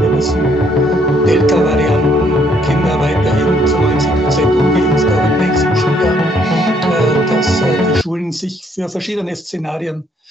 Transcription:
Already playing: D2 D3 F#3 A3 F#4 A4 F#5
0.13 D3
0.28 D2
0.44 C#3
0.60 A2
0.76 C#3
0.92 F#3
1.08 D3
1.24 G#2
1.40 A2
1.56 F#3
1.72 D2
1.88 A2
2.04 D3
2.20 D2
2.36 C#3
2.52 A2
2.68 C#3
2.84 F#3
3.00 D3
3.16 G#2
3.31 A2
3.47 F#3
3.64 D2
3.80 A2
3.96 D3
4.11 D2
4.28 C#3
4.43 A2
4.59 C#3
4.75 F#3
4.91 D3
5.07 G#2
5.23 A2
5.39 F#3
5.55 D2
5.71 A2
5.87 D3
6.03 D2
6.19 F#2 C#3 E3 A4
6.35 F#2
6.51 E3
6.67 A3
6.83 F#3
6.99 B2
7.15 C#3
7.31 A3
7.46 F#2
7.63 C#3
7.79 F#3
7.95 F#2

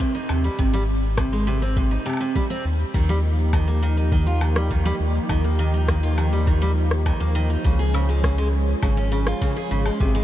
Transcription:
0.00 C3, kick, cabasa
0.15 D#4, cabasa
0.29 D#2 C3, low woodblock
0.44 G3
0.59 G#1 C3, kick, cabasa
0.73 G3, cabasa
1.03 cabasa
1.18 C3, kick, cross-stick, cabasa, low woodblock
1.32 G#3, cabasa
1.47 C3
1.62 C4, cabasa
1.77 C3, kick, cabasa
1.91 D#4, cabasa
2.06 C3, low woodblock
2.10 low woodblock
2.13 low woodblock
2.17 C3, cabasa, low woodblock
2.35 G3, kick, cabasa
2.50 C4, cabasa
2.65 D#2
2.87 cabasa
2.94 D#2 D#3 F3 A#3 D#4 G4, kick, crash, cabasa
3.09 G3, cabasa
3.38 cabasa
3.53 D#3, kick, cabasa, low woodblock
3.68 A#3, cabasa
3.83 D#3
3.97 D#4, cabasa
4.12 D#3, kick, cabasa
4.27 F4, cabasa
4.41 D#3, low woodblock
4.56 G3, cross-stick, cabasa
4.71 D#3, kick, cabasa
4.85 G3, cabasa
5.00 D#2
5.15 cabasa
5.29 D#2 D#3, kick, cabasa, low woodblock
5.44 A#3, cabasa
5.59 D#3
5.74 D#4, cabasa
5.88 D#3, kick, cross-stick, cabasa
6.03 F4, cabasa
6.18 D#3, low woodblock
6.32 G3, cabasa
6.47 D#3, kick, cabasa
6.62 G3, cabasa
6.91 cross-stick, cabasa
7.06 D#3, kick, cabasa, low woodblock
7.20 D#2 A#3, cabasa
7.35 D#3
7.50 D#4, cabasa
7.64 C#2 C#3 G#3 C#4 G#4, kick, cabasa
7.79 G#4, cabasa
7.94 C#3, low woodblock
8.09 G#3, cabasa
8.24 C#3, kick, cross-stick, cabasa
8.38 G#3, cabasa
8.68 cabasa
8.82 G#1 C#3, kick, cabasa, low woodblock
8.97 C#4, cabasa
9.12 C#3
9.27 F4, cross-stick, cabasa
9.41 C#3, kick, cabasa
9.56 G#4, cabasa
9.71 G#1 C#3
9.86 G#3, cabasa, low woodblock
10.00 G#1 C3 D#3 C4, kick, cabasa
10.15 G#3, cabasa

